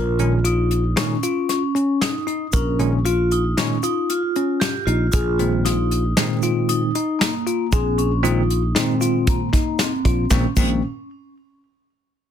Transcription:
Already playing: A#1 F4 A#4
0.19 A#2 D#3 G#3 C#4, closed hi-hat
0.45 D#4 F4, closed hi-hat
0.71 closed hi-hat
0.96 A#2 D#3 G#3 C#4 D#4, snare, closed hi-hat
1.23 F4, closed hi-hat, shaker
1.49 C#4, snare, closed hi-hat
1.75 C#4, closed hi-hat
2.01 D#4, snare, closed hi-hat
2.27 D#4, closed hi-hat
2.53 A#1 C#4 A#4, kick, closed hi-hat, shaker
2.79 A#2 D#3 G#3 C#4, closed hi-hat
3.05 F4, closed hi-hat
3.31 D#4, closed hi-hat
3.57 A#2 D#3 G#3 C#4 D#4, snare, closed hi-hat
3.83 D#4 F4, closed hi-hat, shaker
4.10 F4, closed hi-hat
4.36 C#4, closed hi-hat
4.60 G4, snare, closed hi-hat
4.86 A#1 D#4 F4, closed hi-hat
5.12 A#1 F4 G#4, kick, closed hi-hat, shaker
5.39 A#2 D#3 G#3 C4, closed hi-hat
5.65 D#4 F4, snare, closed hi-hat
5.91 closed hi-hat
6.17 A#2 D#3 G#3 C4 D#4, snare, closed hi-hat
6.42 F4, closed hi-hat, shaker
6.69 D#4, closed hi-hat
6.95 D#4, closed hi-hat
7.19 A#3, snare, closed hi-hat
7.47 F4, closed hi-hat
7.72 A#1 C4 G#4, kick, closed hi-hat, shaker
7.98 C#4, closed hi-hat
8.23 A#2 D#3 G#3 C4 D#4 F4, closed hi-hat, shaker
8.50 closed hi-hat
8.75 A#2 D#3 G#3 C4 D#4, snare, closed hi-hat
9.01 F4, closed hi-hat, shaker
9.27 A#3, kick, closed hi-hat
9.53 D#4, kick, snare, closed hi-hat
9.79 C4, snare, closed hi-hat, shaker
10.05 A#1 F4, kick, closed hi-hat
10.30 A#1 A#2 D#3 G#3 A#3 C4 C#4, kick, snare, shaker
10.56 A#1 A#2 D#3 G#3 A#3 C4 C#4, kick, crash, shaker

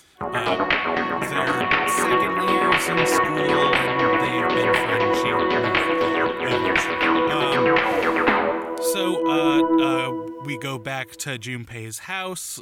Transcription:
0.21 E2 F#3 E4 F#4, kick
0.35 B2
0.41 B4
0.46 E1 F#2, open hi-hat
0.60 G2
0.64 B5
0.71 E2, kick, clap
0.85 E2
0.97 E1 E2, open hi-hat
1.10 E2, kick
1.22 B2, kick
1.35 E1 F#2
1.47 E1 G2, open hi-hat
1.61 E2
1.72 E2, kick, clap
1.86 E2
1.97 E1 E2, open hi-hat
2.11 B2
2.23 F#2, kick
2.36 G2
2.48 E1 E2, open hi-hat
2.61 E2
2.73 E2, kick, clap
2.87 E2
2.98 E1 B2, clap, open hi-hat
3.12 F#2
3.23 G2, kick
3.37 E1 E2
3.49 E1 E2, open hi-hat
3.62 E2
3.74 E2, kick, clap
3.87 B2, kick
3.99 E1 F#2, open hi-hat
4.13 G2
4.24 E2, kick
4.38 E2
4.50 E1 E2, open hi-hat
4.63 E2
4.75 B2, kick, clap
4.88 F#2
5.00 E1 G2, open hi-hat
5.14 E2, kick
5.25 E2, kick
5.39 E1 E2
5.50 E1 E2, open hi-hat
5.64 B2
5.76 F#2, kick, clap
5.89 G2
6.01 E1 E2, open hi-hat
6.14 E2
6.26 E2, kick
6.40 E2
6.51 E1 B2, open hi-hat
6.65 F#2
6.76 G2, kick, clap
6.90 E2
7.02 E1 E2, clap, open hi-hat
7.15 E2
7.27 E2, kick
7.40 D1 B2
7.52 D1 E2, open hi-hat
7.66 D3
7.77 A2, kick, clap
7.91 F#2, kick
8.02 E1 E2, open hi-hat
8.16 E2
8.28 E1 E2 E4, snare, clap
8.36 B4
8.44 B5

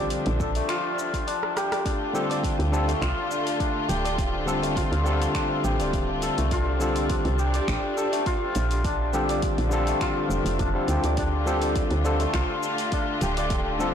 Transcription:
Already playing: A#1 D3 F3 G3 A3 C4 D4 F4 G4 A4 D5
0.10 open hi-hat, shaker
0.26 A#1, open hi-hat
0.40 A4, kick, shaker
0.55 A3, open hi-hat, shaker
0.69 F4, finger snap, open hi-hat, shaker
0.99 shaker
1.14 kick, open hi-hat, shaker
1.27 D4, open hi-hat, shaker
1.43 cross-stick
1.57 G4, cross-stick, open hi-hat, shaker
1.72 D5, cross-stick, open hi-hat, shaker
1.85 D3 A3 D4 F4, kick, open hi-hat, shaker
2.13 D3 G3 C4 F4 G4 A4, shaker
2.30 D5, open hi-hat, shaker
2.44 kick, open hi-hat, shaker
2.59 D2, open hi-hat
2.72 D3 G3 C4 F4 A4, shaker
2.87 A3, open hi-hat, shaker
3.01 C2 F4, finger snap, kick, open hi-hat, shaker
3.31 shaker
3.47 open hi-hat, shaker
3.60 D4, kick, open hi-hat, shaker
3.88 D1 G4, open hi-hat, shaker
4.04 D5, open hi-hat, shaker
4.17 C4, kick, open hi-hat, shaker
4.46 D3 G3 C4 F4 A4, shaker
4.62 A3, open hi-hat, shaker
4.76 F4, kick, open hi-hat, shaker
4.92 D2, open hi-hat
5.03 D3 G3 C4 F4, shaker
5.07 A4
5.22 open hi-hat, shaker
5.35 D4, finger snap, kick, open hi-hat, shaker
5.64 A1 G4, shaker
5.80 D1 D5, open hi-hat, shaker
5.93 kick, open hi-hat, shaker
6.22 A4, open hi-hat, shaker
6.38 C2 A3, open hi-hat, shaker
6.51 G3 D4 F4, kick, open hi-hat, shaker
6.80 D3 G3 C4 F4 A4, shaker
6.96 open hi-hat, shaker
7.10 D4, kick, open hi-hat, shaker
7.25 C2, open hi-hat
7.39 G4, shaker
7.54 D5, open hi-hat, shaker
7.68 A1, finger snap, kick, open hi-hat, shaker
7.97 A4, shaker
8.12 A3, open hi-hat, shaker
8.26 F4, kick, open hi-hat, shaker
8.55 A#1, open hi-hat, shaker
8.71 open hi-hat, shaker
8.84 F3 D4, kick, open hi-hat, shaker
9.13 D3 G3 C4 F4 G4 A4, shaker
9.29 D5, open hi-hat, shaker
9.42 kick, open hi-hat, shaker
9.58 A#1, open hi-hat
9.69 D3 G3 C4 F4 A4, shaker
9.87 A3, open hi-hat, shaker
10.01 F4, finger snap, kick, open hi-hat, shaker
10.29 F1, shaker
10.45 F1, open hi-hat, shaker
10.59 F1 D4, kick, open hi-hat, shaker
10.73 D3 G3 C4 F4 A4
10.88 D2 G4, open hi-hat, shaker
11.04 D2 D5, open hi-hat, shaker
11.17 D3 A3 D4 F4, kick, open hi-hat, shaker
11.45 D3 G3 C4 F4 G4 A4, shaker
11.62 D5, open hi-hat, shaker
11.76 kick, open hi-hat, shaker
11.91 D2, open hi-hat
12.04 D3 G3 C4 F4 A4, shaker
12.20 A3, open hi-hat, shaker
12.34 C2 F4, finger snap, kick, open hi-hat, shaker
12.63 shaker
12.78 open hi-hat, shaker
12.92 D4, kick, open hi-hat, shaker
13.21 D1 G4, open hi-hat, shaker
13.37 D5, open hi-hat, shaker
13.50 kick, open hi-hat, shaker
13.79 D3 G3 C4 F4 A4, shaker

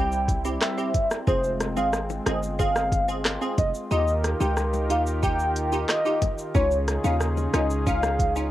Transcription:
Already playing: C2 G3 C4 E4 G4 G5
0.12 shaker
0.28 kick, closed hi-hat, shaker
0.45 C4 E4 G4, shaker
0.61 E5, cross-stick, clap, shaker
0.78 C4 E4 G4, shaker
0.94 kick, closed hi-hat, shaker
1.11 cross-stick, shaker
1.27 F1 G#3 C4 F4 G#4 C5, kick, shaker
1.44 shaker
1.60 cross-stick, closed hi-hat, shaker
1.76 G#1 C4 F4 G#4 F5, high bongo, shaker
1.93 cross-stick, shaker
2.10 high bongo, shaker
2.26 G1 C4 F4 G#4 D#5, cross-stick, closed hi-hat, shaker
2.43 shaker
2.59 C4 F4 G#4 F5, kick, shaker
2.76 cross-stick, shaker
2.92 kick, closed hi-hat, shaker
3.08 C4 F4 G#4, shaker
3.25 cross-stick, clap, shaker
3.41 C4 F4 G#4, shaker
3.58 F1 D#5, kick, closed hi-hat, high bongo, low bongo, shaker
3.75 shaker
3.91 D#2 D#3 D#4 F4 G4 A#4 D#5, shaker
4.08 shaker
4.24 cross-stick, closed hi-hat, shaker
4.40 C#2 D#4 F4 G4 G5, high bongo, shaker
4.57 cross-stick, shaker
4.74 high bongo, shaker
4.90 D#2 D#4 F4 G4 F5, closed hi-hat, shaker
5.07 shaker
5.23 D#4 F4 G4 G5, kick, shaker
5.39 shaker
5.56 closed hi-hat, shaker
5.72 D#4 F4 G4, shaker
5.89 D#5, cross-stick, clap, shaker
6.05 D#4 F4 G4, shaker
6.22 kick, closed hi-hat, high bongo, low bongo, shaker
6.38 shaker
6.55 C#2 C#3 C#4 D#4 F4 G#4 C#5, kick, shaker
6.71 shaker
6.88 cross-stick, closed hi-hat, shaker
7.04 D#2 C#4 D#4 F4 F5, high bongo, shaker
7.21 cross-stick, shaker
7.37 high bongo, shaker
7.54 C#2 C#4 D#4 F4 D#5, cross-stick, closed hi-hat, shaker
7.70 shaker
7.86 C#4 D#4 F4 F5, kick, shaker
8.03 cross-stick, shaker
8.19 kick, closed hi-hat, shaker
8.36 C#4 D#4 F4, shaker

